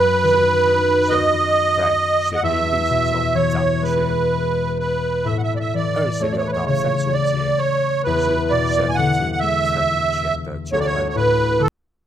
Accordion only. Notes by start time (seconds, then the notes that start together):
Already playing: B4
1.09 D#5
2.35 F#5
2.43 E5
3.35 C#5
3.83 B4
4.79 B4
5.25 E5
5.38 F#5
5.43 E5
5.56 D5
5.60 E5
5.75 D5
6.22 C#5
6.32 D5
6.37 C#5
6.47 B4
6.53 C#5
6.66 C#5
7.13 D5
7.59 C#5
8.04 B4
8.50 D5
8.89 G#5
8.95 F#5
9.32 F#5
9.39 E5
10.73 C#5
10.80 D5
10.86 C#5
11.09 C#5
11.16 B4
11.60 A4